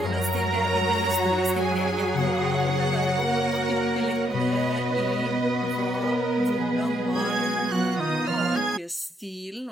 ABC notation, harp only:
X:1
M:4/4
L:1/8
Q:1/4=54
K:Cblyd
V:1 name="Harp"
[G,,Dd] D2 d D, D2 d | =B,, ^C2 ^c ^F, C2 c |]